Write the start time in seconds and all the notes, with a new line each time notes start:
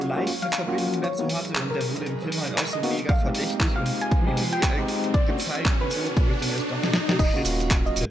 Already playing: D#1 F#3 A#3 C#4 D#4 F4 F#4 C#5 F5 F#5, riser
0.01 closed hi-hat
0.16 A#3 C#4 F4 F#4
0.27 open hi-hat
0.42 F5, closed hi-hat
0.52 clap, closed hi-hat
0.67 A#1 A#3 C#4 F4 F#4
0.78 open hi-hat
0.94 closed hi-hat
1.04 G#1 G#4 A#4 B4 C#5, closed hi-hat
1.19 A#3 B3 D#4 F#4
1.29 G#1, open hi-hat
1.45 closed hi-hat
1.55 clap, closed hi-hat
1.71 A#4
1.81 G#1, open hi-hat
1.96 closed hi-hat
2.06 closed hi-hat
2.32 open hi-hat
2.48 closed hi-hat
2.58 clap, closed hi-hat
2.73 D#1 D#5
2.83 A#3 B3 D#4 F#4, open hi-hat
2.99 closed hi-hat
3.09 G#3 F4 G4 C5 F5, kick, closed hi-hat
3.23 G#3 C4 D#4 G4
3.34 F1, open hi-hat
3.50 closed hi-hat
3.60 kick, clap, closed hi-hat
3.76 F5
3.86 F1, open hi-hat
4.01 G#5, closed hi-hat
4.11 kick, closed hi-hat
4.26 G#3 C4 D#4 G4
4.37 open hi-hat
4.53 G5, closed hi-hat
4.63 kick, clap, closed hi-hat
4.78 C2 G#3 C4 D#4 G4
4.88 open hi-hat
5.04 closed hi-hat
5.14 B3 D4 F#4 A4 C#5 D5, kick, closed hi-hat
5.29 A3 C#4 D4 F#4
5.40 B1, open hi-hat
5.55 closed hi-hat
5.65 kick, clap, closed hi-hat
5.81 B4
5.91 B1, open hi-hat
6.07 closed hi-hat
6.17 kick, closed hi-hat
6.42 open hi-hat
6.58 F#1, closed hi-hat
6.83 snare
6.94 snare
7.09 snare
7.19 D#1 F#3 D#4 A#4 C#5 D#5 F5, kick, closed hi-hat, crash, shaker
7.34 A#3 C#4 F4 F#4, shaker
7.45 D#1, open hi-hat, shaker
7.60 closed hi-hat, shaker
7.70 kick, clap, closed hi-hat, shaker
7.86 D#5, shaker
7.96 D#1, open hi-hat, shaker